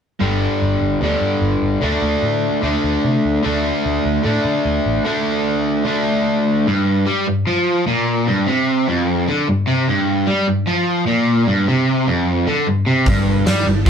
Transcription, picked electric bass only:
0.21 G1
0.62 G1
0.81 G1
1.02 D2
1.21 G2
1.41 G1
1.62 G1
1.83 D2
2.02 D2
2.23 A2
2.63 D2
2.84 D2
3.05 C3
3.25 D2
3.46 D2
3.86 D2
4.05 D2
4.25 A2
4.45 D3
4.65 D2
4.86 A1
13.06 G1
13.47 G2
13.67 G1

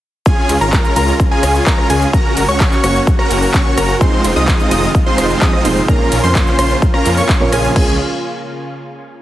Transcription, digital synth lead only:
0.26 G#5
0.61 A#5
0.96 A#5
1.31 G#5
1.67 A#5
1.90 G#5
2.13 A#5
2.48 C#6
2.84 C#6
3.19 A#5
3.54 C#6
3.78 A#5
4.01 C6
4.36 D#6
4.71 D#6
5.06 C6
5.42 D#6
5.65 C6
5.88 A#5
6.24 C6
6.59 C6
6.94 A#5
7.17 C#6
7.52 G#5
7.76 G#5

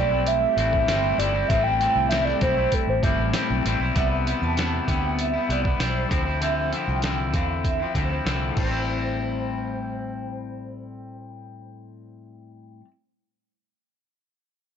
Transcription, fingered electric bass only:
Already playing: B1
0.57 A1
0.87 G1
1.18 G1
1.50 A1
1.95 C2
2.41 B1
2.87 A1
3.02 G1
3.18 A1
3.50 B1
3.65 A1
3.80 B1
3.96 C2
4.42 E2
4.88 D2
5.49 C2
5.80 B1
6.11 D2
6.88 C2
7.33 E2
7.95 D2
8.26 C2
8.57 A1

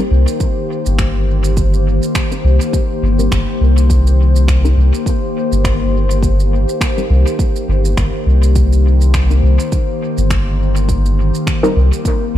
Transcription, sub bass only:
0.11 C2
0.86 G1
2.44 C2
3.02 G1
3.32 G1
3.61 C2
4.77 C2
5.52 G1
7.10 C2
7.68 G1
7.97 G1
8.26 C2
9.43 C2
10.18 G1
11.76 C2
12.34 G1

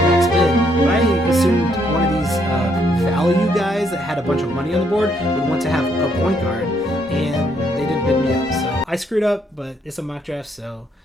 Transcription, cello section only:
Already playing: F4
0.30 G4
0.54 A#3
0.77 C#4
1.00 A#3
1.24 C4
1.49 A#3
1.74 G#3
1.98 G3
2.23 G3
2.75 F3
4.25 F4
4.73 G#4
5.20 G#4
6.14 F4
6.62 C#4
7.57 A#3
8.51 C4

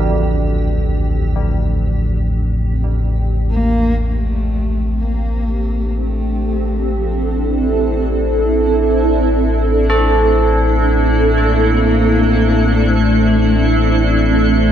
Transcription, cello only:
3.51 A#3
4.01 A3
5.00 A#3
5.99 A3
6.98 F3
7.49 E3
11.40 A#3
12.89 A3
13.88 A3

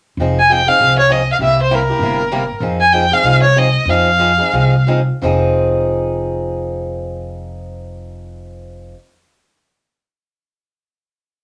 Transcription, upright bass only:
0.17 F1
0.80 C2
1.39 C2
1.99 G1
2.60 F2
3.22 C2
3.85 F2
4.53 C2
5.22 F1

